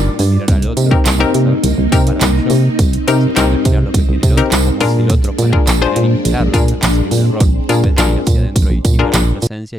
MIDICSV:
0, 0, Header, 1, 5, 480
1, 0, Start_track
1, 0, Tempo, 576923
1, 400, Time_signature, 4, 2, 24, 8
1, 7880, End_track
2, 0, Start_track
2, 0, Title_t, "Synth pluck"
2, 0, Program_c, 0, 84
2, 0, Note_on_c, 0, 62, 96
2, 0, Note_on_c, 0, 63, 90
2, 0, Note_on_c, 0, 67, 89
2, 0, Note_on_c, 0, 70, 108
2, 398, Note_off_c, 0, 62, 0
2, 399, Note_off_c, 0, 63, 0
2, 400, Note_off_c, 0, 67, 0
2, 400, Note_off_c, 0, 70, 0
2, 758, Note_on_c, 0, 60, 88
2, 759, Note_on_c, 0, 63, 80
2, 760, Note_on_c, 0, 67, 78
2, 761, Note_on_c, 0, 70, 95
2, 944, Note_off_c, 0, 60, 0
2, 944, Note_off_c, 0, 63, 0
2, 945, Note_off_c, 0, 67, 0
2, 946, Note_off_c, 0, 70, 0
2, 998, Note_on_c, 0, 60, 100
2, 999, Note_on_c, 0, 63, 89
2, 1000, Note_on_c, 0, 67, 89
2, 1002, Note_on_c, 0, 70, 109
2, 1462, Note_off_c, 0, 60, 0
2, 1462, Note_off_c, 0, 63, 0
2, 1463, Note_off_c, 0, 67, 0
2, 1464, Note_off_c, 0, 70, 0
2, 1598, Note_on_c, 0, 60, 98
2, 1600, Note_on_c, 0, 63, 86
2, 1601, Note_on_c, 0, 67, 88
2, 1603, Note_on_c, 0, 70, 103
2, 2339, Note_off_c, 0, 60, 0
2, 2340, Note_off_c, 0, 63, 0
2, 2341, Note_off_c, 0, 67, 0
2, 2342, Note_off_c, 0, 70, 0
2, 2558, Note_on_c, 0, 60, 87
2, 2560, Note_on_c, 0, 63, 81
2, 2561, Note_on_c, 0, 67, 80
2, 2563, Note_on_c, 0, 70, 99
2, 2744, Note_off_c, 0, 60, 0
2, 2745, Note_off_c, 0, 63, 0
2, 2745, Note_off_c, 0, 67, 0
2, 2746, Note_off_c, 0, 70, 0
2, 2797, Note_on_c, 0, 60, 91
2, 2799, Note_on_c, 0, 63, 86
2, 2800, Note_on_c, 0, 67, 82
2, 2801, Note_on_c, 0, 70, 99
2, 3446, Note_off_c, 0, 60, 0
2, 3447, Note_off_c, 0, 63, 0
2, 3448, Note_off_c, 0, 67, 0
2, 3448, Note_off_c, 0, 70, 0
2, 3637, Note_on_c, 0, 60, 93
2, 3639, Note_on_c, 0, 63, 93
2, 3639, Note_on_c, 0, 67, 92
2, 3641, Note_on_c, 0, 70, 108
2, 3992, Note_off_c, 0, 70, 0
2, 3998, Note_on_c, 0, 62, 98
2, 3999, Note_off_c, 0, 60, 0
2, 3999, Note_off_c, 0, 63, 0
2, 3999, Note_on_c, 0, 65, 90
2, 4000, Note_off_c, 0, 67, 0
2, 4001, Note_on_c, 0, 68, 88
2, 4002, Note_on_c, 0, 70, 104
2, 4479, Note_off_c, 0, 62, 0
2, 4479, Note_off_c, 0, 65, 0
2, 4480, Note_off_c, 0, 68, 0
2, 4481, Note_off_c, 0, 70, 0
2, 4597, Note_on_c, 0, 62, 84
2, 4598, Note_on_c, 0, 65, 79
2, 4600, Note_on_c, 0, 68, 80
2, 4601, Note_on_c, 0, 70, 89
2, 4784, Note_off_c, 0, 62, 0
2, 4784, Note_off_c, 0, 65, 0
2, 4785, Note_off_c, 0, 68, 0
2, 4786, Note_off_c, 0, 70, 0
2, 4838, Note_on_c, 0, 62, 97
2, 4839, Note_on_c, 0, 65, 90
2, 4840, Note_on_c, 0, 68, 91
2, 4842, Note_on_c, 0, 72, 111
2, 5302, Note_off_c, 0, 62, 0
2, 5302, Note_off_c, 0, 65, 0
2, 5303, Note_off_c, 0, 68, 0
2, 5304, Note_off_c, 0, 72, 0
2, 5437, Note_on_c, 0, 62, 93
2, 5438, Note_on_c, 0, 65, 85
2, 5440, Note_on_c, 0, 68, 91
2, 5441, Note_on_c, 0, 70, 105
2, 6179, Note_off_c, 0, 62, 0
2, 6179, Note_off_c, 0, 65, 0
2, 6180, Note_off_c, 0, 68, 0
2, 6181, Note_off_c, 0, 70, 0
2, 6399, Note_on_c, 0, 62, 85
2, 6400, Note_on_c, 0, 65, 81
2, 6401, Note_on_c, 0, 68, 82
2, 6403, Note_on_c, 0, 70, 95
2, 6585, Note_off_c, 0, 62, 0
2, 6585, Note_off_c, 0, 65, 0
2, 6586, Note_off_c, 0, 68, 0
2, 6587, Note_off_c, 0, 70, 0
2, 6637, Note_on_c, 0, 62, 90
2, 6638, Note_on_c, 0, 65, 83
2, 6640, Note_on_c, 0, 68, 85
2, 6641, Note_on_c, 0, 70, 105
2, 7286, Note_off_c, 0, 62, 0
2, 7287, Note_off_c, 0, 65, 0
2, 7287, Note_off_c, 0, 68, 0
2, 7288, Note_off_c, 0, 70, 0
2, 7478, Note_on_c, 0, 62, 97
2, 7480, Note_on_c, 0, 65, 87
2, 7481, Note_on_c, 0, 68, 86
2, 7482, Note_on_c, 0, 70, 109
2, 7880, Note_off_c, 0, 62, 0
2, 7880, Note_off_c, 0, 65, 0
2, 7880, Note_off_c, 0, 68, 0
2, 7880, Note_off_c, 0, 70, 0
2, 7880, End_track
3, 0, Start_track
3, 0, Title_t, "String machine"
3, 0, Program_c, 1, 50
3, 0, Note_on_c, 1, 55, 85
3, 0, Note_on_c, 1, 65, 92
3, 0, Note_on_c, 1, 74, 77
3, 367, Note_off_c, 1, 55, 0
3, 367, Note_off_c, 1, 65, 0
3, 367, Note_off_c, 1, 74, 0
3, 399, Note_on_c, 1, 63, 94
3, 400, Note_on_c, 1, 48, 86
3, 400, Note_on_c, 1, 58, 78
3, 2301, Note_off_c, 1, 58, 0
3, 2320, Note_on_c, 1, 60, 77
3, 3966, Note_off_c, 1, 48, 0
3, 3966, Note_off_c, 1, 63, 0
3, 3983, Note_off_c, 1, 60, 0
3, 3999, Note_on_c, 1, 56, 83
3, 3999, Note_on_c, 1, 58, 72
3, 3999, Note_on_c, 1, 62, 93
3, 5900, Note_off_c, 1, 58, 0
3, 5920, Note_on_c, 1, 60, 73
3, 7880, Note_off_c, 1, 56, 0
3, 7880, Note_off_c, 1, 60, 0
3, 7880, Note_off_c, 1, 62, 0
3, 7880, End_track
4, 0, Start_track
4, 0, Title_t, "FM bass"
4, 0, Program_c, 2, 39
4, 160, Note_on_c, 2, 43, 105
4, 316, Note_off_c, 2, 43, 0
4, 400, Note_on_c, 2, 36, 115
4, 556, Note_off_c, 2, 36, 0
4, 639, Note_on_c, 2, 48, 98
4, 795, Note_off_c, 2, 48, 0
4, 880, Note_on_c, 2, 36, 108
4, 1036, Note_off_c, 2, 36, 0
4, 1119, Note_on_c, 2, 48, 100
4, 1275, Note_off_c, 2, 48, 0
4, 1359, Note_on_c, 2, 36, 111
4, 1437, Note_off_c, 2, 36, 0
4, 1479, Note_on_c, 2, 36, 100
4, 1557, Note_off_c, 2, 36, 0
4, 1600, Note_on_c, 2, 48, 96
4, 1756, Note_off_c, 2, 48, 0
4, 1840, Note_on_c, 2, 36, 110
4, 1996, Note_off_c, 2, 36, 0
4, 2079, Note_on_c, 2, 48, 98
4, 2235, Note_off_c, 2, 48, 0
4, 2321, Note_on_c, 2, 36, 118
4, 2477, Note_off_c, 2, 36, 0
4, 2560, Note_on_c, 2, 48, 108
4, 2716, Note_off_c, 2, 48, 0
4, 2800, Note_on_c, 2, 36, 107
4, 2956, Note_off_c, 2, 36, 0
4, 3039, Note_on_c, 2, 48, 108
4, 3196, Note_off_c, 2, 48, 0
4, 3279, Note_on_c, 2, 36, 109
4, 3357, Note_off_c, 2, 36, 0
4, 3400, Note_on_c, 2, 36, 102
4, 3478, Note_off_c, 2, 36, 0
4, 3519, Note_on_c, 2, 48, 102
4, 3676, Note_off_c, 2, 48, 0
4, 3759, Note_on_c, 2, 36, 95
4, 3916, Note_off_c, 2, 36, 0
4, 4000, Note_on_c, 2, 46, 99
4, 4312, Note_off_c, 2, 46, 0
4, 4480, Note_on_c, 2, 46, 106
4, 4636, Note_off_c, 2, 46, 0
4, 4720, Note_on_c, 2, 34, 102
4, 4876, Note_off_c, 2, 34, 0
4, 4960, Note_on_c, 2, 46, 108
4, 5116, Note_off_c, 2, 46, 0
4, 5200, Note_on_c, 2, 34, 106
4, 5278, Note_off_c, 2, 34, 0
4, 5320, Note_on_c, 2, 34, 97
4, 5398, Note_off_c, 2, 34, 0
4, 5439, Note_on_c, 2, 46, 107
4, 5596, Note_off_c, 2, 46, 0
4, 5679, Note_on_c, 2, 34, 109
4, 5835, Note_off_c, 2, 34, 0
4, 5919, Note_on_c, 2, 46, 94
4, 6075, Note_off_c, 2, 46, 0
4, 6161, Note_on_c, 2, 34, 104
4, 6317, Note_off_c, 2, 34, 0
4, 6399, Note_on_c, 2, 46, 100
4, 6555, Note_off_c, 2, 46, 0
4, 6638, Note_on_c, 2, 34, 104
4, 6795, Note_off_c, 2, 34, 0
4, 6879, Note_on_c, 2, 46, 96
4, 7035, Note_off_c, 2, 46, 0
4, 7120, Note_on_c, 2, 34, 104
4, 7198, Note_off_c, 2, 34, 0
4, 7238, Note_on_c, 2, 34, 100
4, 7317, Note_off_c, 2, 34, 0
4, 7360, Note_on_c, 2, 46, 90
4, 7516, Note_off_c, 2, 46, 0
4, 7599, Note_on_c, 2, 34, 108
4, 7755, Note_off_c, 2, 34, 0
4, 7840, Note_on_c, 2, 46, 94
4, 7880, Note_off_c, 2, 46, 0
4, 7880, End_track
5, 0, Start_track
5, 0, Title_t, "Drums"
5, 158, Note_on_c, 9, 46, 74
5, 158, Note_on_c, 9, 54, 48
5, 241, Note_off_c, 9, 46, 0
5, 241, Note_off_c, 9, 54, 0
5, 398, Note_on_c, 9, 54, 33
5, 400, Note_on_c, 9, 36, 122
5, 400, Note_on_c, 9, 42, 90
5, 482, Note_off_c, 9, 54, 0
5, 483, Note_off_c, 9, 36, 0
5, 483, Note_off_c, 9, 42, 0
5, 519, Note_on_c, 9, 42, 54
5, 602, Note_off_c, 9, 42, 0
5, 639, Note_on_c, 9, 42, 69
5, 639, Note_on_c, 9, 54, 51
5, 722, Note_off_c, 9, 54, 0
5, 723, Note_off_c, 9, 42, 0
5, 760, Note_on_c, 9, 36, 94
5, 843, Note_off_c, 9, 36, 0
5, 877, Note_on_c, 9, 54, 87
5, 879, Note_on_c, 9, 42, 75
5, 880, Note_on_c, 9, 39, 117
5, 961, Note_off_c, 9, 54, 0
5, 962, Note_off_c, 9, 42, 0
5, 963, Note_off_c, 9, 39, 0
5, 1118, Note_on_c, 9, 42, 84
5, 1201, Note_off_c, 9, 42, 0
5, 1360, Note_on_c, 9, 54, 45
5, 1361, Note_on_c, 9, 42, 105
5, 1443, Note_off_c, 9, 54, 0
5, 1444, Note_off_c, 9, 42, 0
5, 1599, Note_on_c, 9, 42, 67
5, 1599, Note_on_c, 9, 54, 49
5, 1600, Note_on_c, 9, 36, 90
5, 1682, Note_off_c, 9, 54, 0
5, 1683, Note_off_c, 9, 36, 0
5, 1683, Note_off_c, 9, 42, 0
5, 1720, Note_on_c, 9, 42, 57
5, 1804, Note_off_c, 9, 42, 0
5, 1839, Note_on_c, 9, 54, 93
5, 1840, Note_on_c, 9, 39, 121
5, 1842, Note_on_c, 9, 42, 79
5, 1922, Note_off_c, 9, 54, 0
5, 1923, Note_off_c, 9, 39, 0
5, 1925, Note_off_c, 9, 42, 0
5, 2078, Note_on_c, 9, 46, 73
5, 2078, Note_on_c, 9, 54, 52
5, 2161, Note_off_c, 9, 46, 0
5, 2161, Note_off_c, 9, 54, 0
5, 2320, Note_on_c, 9, 42, 85
5, 2320, Note_on_c, 9, 54, 34
5, 2321, Note_on_c, 9, 36, 127
5, 2403, Note_off_c, 9, 54, 0
5, 2404, Note_off_c, 9, 36, 0
5, 2404, Note_off_c, 9, 42, 0
5, 2440, Note_on_c, 9, 42, 56
5, 2523, Note_off_c, 9, 42, 0
5, 2560, Note_on_c, 9, 42, 73
5, 2561, Note_on_c, 9, 54, 53
5, 2643, Note_off_c, 9, 42, 0
5, 2644, Note_off_c, 9, 54, 0
5, 2799, Note_on_c, 9, 42, 78
5, 2800, Note_on_c, 9, 39, 120
5, 2800, Note_on_c, 9, 54, 92
5, 2882, Note_off_c, 9, 42, 0
5, 2883, Note_off_c, 9, 39, 0
5, 2883, Note_off_c, 9, 54, 0
5, 3038, Note_on_c, 9, 42, 82
5, 3039, Note_on_c, 9, 36, 93
5, 3040, Note_on_c, 9, 54, 37
5, 3121, Note_off_c, 9, 42, 0
5, 3123, Note_off_c, 9, 36, 0
5, 3123, Note_off_c, 9, 54, 0
5, 3279, Note_on_c, 9, 36, 101
5, 3281, Note_on_c, 9, 54, 42
5, 3282, Note_on_c, 9, 42, 107
5, 3363, Note_off_c, 9, 36, 0
5, 3364, Note_off_c, 9, 54, 0
5, 3365, Note_off_c, 9, 42, 0
5, 3520, Note_on_c, 9, 36, 97
5, 3520, Note_on_c, 9, 42, 65
5, 3520, Note_on_c, 9, 54, 52
5, 3603, Note_off_c, 9, 36, 0
5, 3603, Note_off_c, 9, 42, 0
5, 3603, Note_off_c, 9, 54, 0
5, 3640, Note_on_c, 9, 42, 54
5, 3723, Note_off_c, 9, 42, 0
5, 3759, Note_on_c, 9, 39, 117
5, 3759, Note_on_c, 9, 54, 93
5, 3761, Note_on_c, 9, 42, 80
5, 3842, Note_off_c, 9, 39, 0
5, 3842, Note_off_c, 9, 54, 0
5, 3844, Note_off_c, 9, 42, 0
5, 3998, Note_on_c, 9, 46, 74
5, 3999, Note_on_c, 9, 54, 50
5, 4081, Note_off_c, 9, 46, 0
5, 4082, Note_off_c, 9, 54, 0
5, 4240, Note_on_c, 9, 36, 123
5, 4240, Note_on_c, 9, 42, 89
5, 4240, Note_on_c, 9, 54, 34
5, 4323, Note_off_c, 9, 42, 0
5, 4323, Note_off_c, 9, 54, 0
5, 4324, Note_off_c, 9, 36, 0
5, 4360, Note_on_c, 9, 42, 54
5, 4443, Note_off_c, 9, 42, 0
5, 4480, Note_on_c, 9, 42, 70
5, 4480, Note_on_c, 9, 54, 53
5, 4563, Note_off_c, 9, 54, 0
5, 4564, Note_off_c, 9, 42, 0
5, 4600, Note_on_c, 9, 36, 94
5, 4683, Note_off_c, 9, 36, 0
5, 4719, Note_on_c, 9, 54, 88
5, 4720, Note_on_c, 9, 42, 78
5, 4721, Note_on_c, 9, 39, 118
5, 4802, Note_off_c, 9, 54, 0
5, 4803, Note_off_c, 9, 42, 0
5, 4804, Note_off_c, 9, 39, 0
5, 4959, Note_on_c, 9, 42, 83
5, 5042, Note_off_c, 9, 42, 0
5, 5200, Note_on_c, 9, 54, 44
5, 5201, Note_on_c, 9, 42, 106
5, 5283, Note_off_c, 9, 54, 0
5, 5284, Note_off_c, 9, 42, 0
5, 5439, Note_on_c, 9, 36, 91
5, 5440, Note_on_c, 9, 42, 68
5, 5440, Note_on_c, 9, 54, 50
5, 5523, Note_off_c, 9, 36, 0
5, 5523, Note_off_c, 9, 42, 0
5, 5523, Note_off_c, 9, 54, 0
5, 5560, Note_on_c, 9, 42, 56
5, 5643, Note_off_c, 9, 42, 0
5, 5678, Note_on_c, 9, 54, 90
5, 5679, Note_on_c, 9, 39, 120
5, 5681, Note_on_c, 9, 42, 80
5, 5762, Note_off_c, 9, 39, 0
5, 5762, Note_off_c, 9, 54, 0
5, 5764, Note_off_c, 9, 42, 0
5, 5918, Note_on_c, 9, 46, 74
5, 5918, Note_on_c, 9, 54, 51
5, 6001, Note_off_c, 9, 46, 0
5, 6001, Note_off_c, 9, 54, 0
5, 6159, Note_on_c, 9, 54, 34
5, 6160, Note_on_c, 9, 36, 120
5, 6160, Note_on_c, 9, 42, 89
5, 6242, Note_off_c, 9, 54, 0
5, 6243, Note_off_c, 9, 36, 0
5, 6243, Note_off_c, 9, 42, 0
5, 6399, Note_on_c, 9, 42, 69
5, 6400, Note_on_c, 9, 54, 52
5, 6483, Note_off_c, 9, 42, 0
5, 6483, Note_off_c, 9, 54, 0
5, 6520, Note_on_c, 9, 36, 91
5, 6603, Note_off_c, 9, 36, 0
5, 6638, Note_on_c, 9, 54, 90
5, 6639, Note_on_c, 9, 42, 78
5, 6640, Note_on_c, 9, 39, 119
5, 6721, Note_off_c, 9, 54, 0
5, 6722, Note_off_c, 9, 42, 0
5, 6723, Note_off_c, 9, 39, 0
5, 6878, Note_on_c, 9, 42, 84
5, 6879, Note_on_c, 9, 36, 97
5, 6879, Note_on_c, 9, 54, 35
5, 6962, Note_off_c, 9, 42, 0
5, 6963, Note_off_c, 9, 36, 0
5, 6963, Note_off_c, 9, 54, 0
5, 7119, Note_on_c, 9, 36, 96
5, 7120, Note_on_c, 9, 54, 46
5, 7122, Note_on_c, 9, 42, 110
5, 7203, Note_off_c, 9, 36, 0
5, 7203, Note_off_c, 9, 54, 0
5, 7205, Note_off_c, 9, 42, 0
5, 7360, Note_on_c, 9, 36, 96
5, 7360, Note_on_c, 9, 42, 66
5, 7360, Note_on_c, 9, 54, 50
5, 7443, Note_off_c, 9, 36, 0
5, 7443, Note_off_c, 9, 42, 0
5, 7443, Note_off_c, 9, 54, 0
5, 7600, Note_on_c, 9, 39, 116
5, 7600, Note_on_c, 9, 54, 95
5, 7602, Note_on_c, 9, 42, 83
5, 7683, Note_off_c, 9, 39, 0
5, 7683, Note_off_c, 9, 54, 0
5, 7685, Note_off_c, 9, 42, 0
5, 7838, Note_on_c, 9, 46, 75
5, 7839, Note_on_c, 9, 54, 49
5, 7880, Note_off_c, 9, 46, 0
5, 7880, Note_off_c, 9, 54, 0
5, 7880, End_track
0, 0, End_of_file